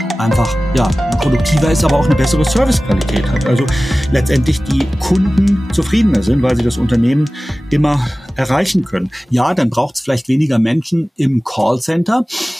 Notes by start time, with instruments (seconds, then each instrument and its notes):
Already playing: ambient pad E3 F#3 B3 E4, synth texture E4
0.00 claves
0.10 closed hi-hat, percussion blips
0.31 fm bass G1, ambient pad C3 F3 A3 A#3, felt piano C5, kick
0.45 closed hi-hat
0.77 closed hi-hat
0.85 closed hi-hat
0.90 kick, closed hi-hat
0.98 felt piano F5
1.12 fm bass G1, kick, closed hi-hat
1.21 felt piano D5, snare
1.35 claves
1.40 kick
1.45 claves
1.49 claves
1.52 claves
1.57 closed hi-hat, percussion blips
1.60 closed hi-hat
1.62 closed hi-hat
1.65 fm bass A1, closed hi-hat
1.79 kick
1.88 ambient pad B2 C3 G3 D4, felt piano B4, closed hi-hat, percussion blips
2.10 fm bass A1, felt piano C5, kick
2.24 closed hi-hat, percussion blips
2.47 percussion blips, cabasa
2.56 closed hi-hat
2.74 kick
2.91 fm bass A1, kick
3.01 snare, closed hi-hat
3.09 snare
3.16 snare
3.24 cross-stick
3.36 cross-stick, claves
3.41 closed hi-hat
3.46 cross-stick
3.59 cross-stick, claves
3.68 fm bass A1, closed hi-hat
3.91 fm bass C#2, ambient pad F#3 B3 D#4 E4, kick
4.03 closed hi-hat
4.36 closed hi-hat
4.48 kick
4.71 fm bass C#2, kick, closed hi-hat
4.80 snare
4.93 kick
5.15 closed hi-hat
5.25 fm bass C#2
5.38 kick
5.48 closed hi-hat
5.70 fm bass C#2, kick
5.83 closed hi-hat
6.15 closed hi-hat
6.27 kick
6.50 fm bass C#2, kick, closed hi-hat
6.59 snare
6.94 closed hi-hat
7.27 closed hi-hat
7.49 fm bass G1, ambient pad C3 A3 A#3 F4, kick
7.71 closed hi-hat
7.94 closed hi-hat
8.06 kick
8.29 fm bass G1, kick, closed hi-hat
8.39 snare
8.51 kick
8.74 closed hi-hat
8.79 closed hi-hat
8.83 fm bass A1, closed hi-hat
8.90 closed hi-hat
8.96 kick
9.06 ambient pad G3 B3 D4, closed hi-hat
9.10 closed hi-hat
9.13 closed hi-hat
9.28 fm bass A1, kick
9.41 closed hi-hat
9.73 closed hi-hat
9.85 kick
10.08 fm bass A1, kick
10.18 snare, closed hi-hat
10.53 fm bass E1, closed hi-hat
10.85 fm bass C2, closed hi-hat
10.88 closed hi-hat
10.91 closed hi-hat
10.97 closed hi-hat
11.00 closed hi-hat
11.05 closed hi-hat